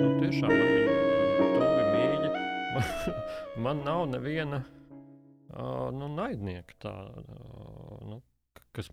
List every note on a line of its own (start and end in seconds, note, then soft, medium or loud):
0.00 0.50 C#3 medium
0.00 0.47 C#4 medium
0.00 0.47 D#4 medium
0.00 0.48 E4 medium
0.00 0.22 B4 medium
0.00 0.50 B4 loud
0.46 1.21 F#3 medium
0.46 1.21 C#4 medium
0.46 1.21 D#4 medium
0.46 1.22 E4 medium
0.46 1.22 G#4 medium
0.46 1.22 A#4 medium
0.46 0.88 A#4 medium
0.87 1.60 C#5 loud
1.39 1.73 F#3 medium
1.39 1.73 C#4 medium
1.39 1.73 D#4 medium
1.39 1.74 E4 medium
1.39 1.74 G#4 medium
1.39 1.74 A#4 medium
1.60 2.36 D#5 loud
1.94 2.84 F#3 medium
1.94 2.84 C#4 medium
1.94 2.85 D#4 medium
1.94 2.85 E4 medium
1.94 2.85 G#4 medium
1.94 2.85 A#4 medium
2.34 2.91 F#5 loud
2.90 3.10 E5 medium
3.08 3.47 D#5 loud
3.45 4.55 C#5 medium
3.79 4.13 C#3 loud
3.79 4.14 C#4 medium
3.79 4.14 D#4 medium
3.79 4.14 E4 medium
3.79 4.15 B4 loud
4.35 4.69 C#3 medium
4.35 4.69 C#4 medium
4.35 4.69 D#4 medium
4.35 4.70 E4 medium
4.35 4.70 B4 medium
4.91 5.36 C#3 medium
4.91 5.36 C#4 medium
4.91 5.36 D#4 medium
4.91 5.37 E4 medium
4.91 5.37 G#4 medium
5.84 6.02 E5 medium
5.84 6.02 G#5 medium
6.02 6.21 D#5 medium
6.02 6.20 F#5 medium
6.21 6.57 C#5 medium
6.21 6.56 E5 medium
6.58 6.94 A#4 medium
6.58 6.93 C#5 medium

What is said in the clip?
Nu, tiešām man viņi tuvi mīļi. Man, man nav neviena uh, nu, naidnieka tā. Uh, nu, kas